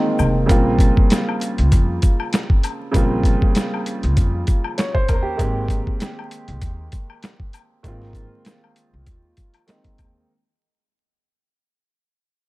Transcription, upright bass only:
0.19 0.44 F1 medium
0.50 0.89 A#1 loud
1.59 1.70 C#2 loud
1.72 1.98 F2 medium
2.94 3.34 A#1 loud
4.04 4.15 C#2 loud
4.17 4.42 F2 loud
5.09 5.34 D#2 medium
5.39 5.78 G#1 loud
6.48 6.60 C2 medium
6.62 6.87 D#2 loud
7.84 8.23 G#1 loud
8.94 9.05 C2 medium
9.07 9.32 D#2 loud
9.99 10.24 D#2 medium

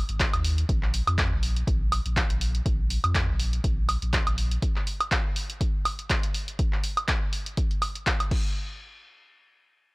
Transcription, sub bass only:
0.09 0.26 G#1 medium
0.33 0.64 D#2 medium
0.69 1.02 A#1 loud
1.07 1.33 F2 medium
1.32 1.63 A#1 loud
1.67 2.00 A#1 loud
2.05 2.23 A#1 medium
2.30 2.61 A#1 loud
2.66 2.98 A#1 loud
3.04 3.30 F2 medium
3.28 3.59 A#1 medium
3.64 3.97 A#1 loud
4.02 4.20 A#1 medium
4.27 4.58 A#1 loud

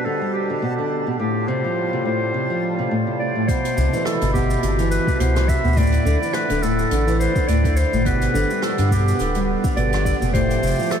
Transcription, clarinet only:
0.05 0.33 A4 medium
0.33 0.87 G4 medium
1.19 1.49 G4 medium
1.48 2.05 C5 loud
2.06 2.87 C5 medium
3.19 3.50 D5 medium
3.48 4.07 C5 loud
4.05 4.33 A4 medium
4.33 4.87 G4 medium
4.91 5.21 B4 loud
5.19 5.50 C5 loud
5.48 5.79 E5 loud
5.77 6.35 D5 loud
6.34 6.64 B4 loud
6.62 7.19 A4 loud
7.19 7.49 C5 loud
7.48 7.78 D5 loud
7.77 8.07 C5 medium
8.05 8.64 B4 loud
8.63 8.91 A4 medium
8.92 9.44 G4 medium
9.76 10.03 D5 loud
10.05 10.18 D5 loud
10.33 10.92 C5 loud
10.91 11.00 A4 loud

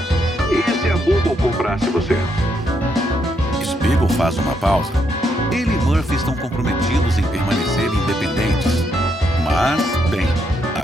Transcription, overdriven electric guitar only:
0.10 0.26 F#4 medium
0.10 0.25 G#4 medium
0.10 0.24 D5 loud
0.25 muted overdriven electric guitar stroke medium
0.39 muted overdriven electric guitar stroke soft
0.54 0.66 F#4 medium
0.54 0.66 G#4 medium
0.54 0.65 D5 medium
0.67 0.83 F#4 medium
0.67 0.84 G#4 medium
0.67 0.84 D5 loud
0.95 muted overdriven electric guitar stroke soft
1.10 1.23 F#4 soft
1.10 1.22 G#4 medium
1.10 1.22 D5 medium
1.24 muted overdriven electric guitar stroke soft
1.39 1.51 F#4 medium
1.39 1.52 G#4 medium
1.39 1.52 D5 medium
1.53 muted overdriven electric guitar stroke soft
1.67 muted overdriven electric guitar stroke soft
1.81 muted overdriven electric guitar stroke soft
1.96 muted overdriven electric guitar stroke soft
2.09 2.22 F#4 medium
2.09 2.23 G#4 medium
2.09 2.23 D5 medium
2.25 2.37 F#4 medium
2.25 2.37 G#4 medium
2.25 2.36 D5 medium
2.38 2.54 G4 medium
2.38 2.53 B4 loud
2.38 2.52 C#5 loud
2.53 muted overdriven electric guitar stroke medium
2.66 muted overdriven electric guitar stroke soft
2.81 2.93 G4 soft
2.81 2.93 B4 medium
2.81 2.93 E5 medium
2.94 3.11 G4 medium
2.94 3.12 B4 medium
2.94 3.12 C#5 medium
3.24 muted overdriven electric guitar stroke soft
3.38 3.51 G4 soft
3.38 3.51 B4 soft
3.38 3.50 C#5 medium
3.52 muted overdriven electric guitar stroke soft
3.81 3.93 G4 medium
3.81 3.94 B4 medium
3.81 3.94 C#5 medium
3.96 muted overdriven electric guitar stroke soft
4.09 muted overdriven electric guitar stroke soft
4.37 4.50 G4 medium
4.37 4.51 B4 medium
4.37 4.51 C#5 medium
4.52 muted overdriven electric guitar stroke soft
4.65 4.86 G4 medium
4.65 4.81 B4 loud
4.65 4.80 C#5 medium
4.81 muted overdriven electric guitar stroke soft
4.94 muted overdriven electric guitar stroke soft
5.09 5.21 G4 medium
5.09 5.21 B4 medium
5.09 5.21 C#5 medium
5.22 5.43 G4 medium
5.22 5.43 B4 medium
5.22 5.44 C#5 loud
5.51 muted overdriven electric guitar stroke soft
5.66 5.79 G4 medium
5.66 5.78 B4 medium
5.66 5.78 C#5 medium
5.80 muted overdriven electric guitar stroke soft
6.09 6.21 G4 medium
6.09 6.22 B4 medium
6.09 6.22 C#5 medium
6.24 muted overdriven electric guitar stroke soft
6.37 muted overdriven electric guitar stroke soft
6.52 muted overdriven electric guitar stroke soft
6.65 6.78 G4 medium
6.65 6.78 B4 medium
6.65 6.79 C#5 medium
6.80 6.92 G4 medium
6.80 6.92 B4 medium
6.80 6.91 C#5 medium
6.94 7.14 F#4 medium
6.94 7.09 G#4 medium
6.94 7.09 D5 medium
7.10 muted overdriven electric guitar stroke soft
7.22 muted overdriven electric guitar stroke soft
7.37 7.49 F#4 soft
7.37 7.49 G#4 soft
7.37 7.48 E5 medium
7.50 7.67 F#4 medium
7.50 7.67 G#4 medium
7.50 7.67 D5 medium
7.78 muted overdriven electric guitar stroke soft
7.94 8.06 F#4 soft
7.94 8.06 G#4 medium
7.94 8.06 D5 medium
8.08 muted overdriven electric guitar stroke soft
8.36 8.49 F#4 medium
8.36 8.49 G#4 medium
8.36 8.49 D5 medium
8.51 muted overdriven electric guitar stroke soft
8.64 muted overdriven electric guitar stroke soft
8.92 9.05 F#4 medium
8.92 9.05 G#4 medium
8.92 9.06 D5 medium
9.07 muted overdriven electric guitar stroke soft
9.20 9.37 F#4 medium
9.20 9.36 G#4 medium
9.20 9.35 D5 medium
9.36 muted overdriven electric guitar stroke soft
9.49 muted overdriven electric guitar stroke soft
9.63 9.76 F#4 medium
9.63 9.76 G#4 medium
9.63 9.75 D5 medium
9.77 9.94 F#4 medium
9.77 9.94 G#4 medium
9.77 9.95 D5 medium
10.06 muted overdriven electric guitar stroke soft
10.20 10.32 F#4 soft
10.20 10.33 G#4 medium
10.20 10.32 D5 medium
10.34 10.55 F#4 medium
10.34 10.49 G#4 medium
10.34 10.48 D5 loud
10.49 muted overdriven electric guitar stroke soft
10.62 10.76 F#4 medium
10.62 10.76 G#4 medium
10.62 10.76 D5 medium

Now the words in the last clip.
E se a Google comprasse você? Spiegel faz uma pausa. Ele e Murphy estão comprometidos em permanecer independentes. Mas, bem, a